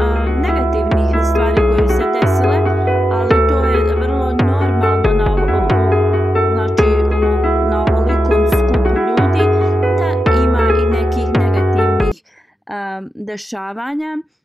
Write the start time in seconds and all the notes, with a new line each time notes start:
Already playing: C#2 E4 F#4 G#4
0.15 G#4
0.26 F#4
0.48 E4
0.91 C#2
1.13 E4
1.35 G#4
1.57 B1 G#4
1.78 B1
1.89 F#4
2.00 E4
2.22 F#2 F#4
2.44 G#4
2.65 F#4
2.87 B4
3.31 D2 A4
3.63 A4
3.74 G#4
3.96 F#4
4.39 F#2
4.61 F#4
4.83 A4
5.04 F#1 G#4
5.26 F#1
5.37 F#4
5.48 F#2 E4
5.59 F#1
5.70 F#2 F#4
5.92 G#4
6.13 F#4
6.35 A4
6.78 C#2 G#4
7.11 G#4
7.22 F#4
7.44 E4
7.87 C#2
8.09 E4
8.31 G#4
8.52 B1 G#4
8.74 B1
8.85 F#4
8.96 E4
9.17 F#2 F#4
9.39 G#4
9.61 F#4
9.83 B4
10.26 D2 A4
10.59 A4
10.70 G#4
10.91 F#4
11.35 F#2
11.56 F#4
11.78 A4
12.00 F#1 G#4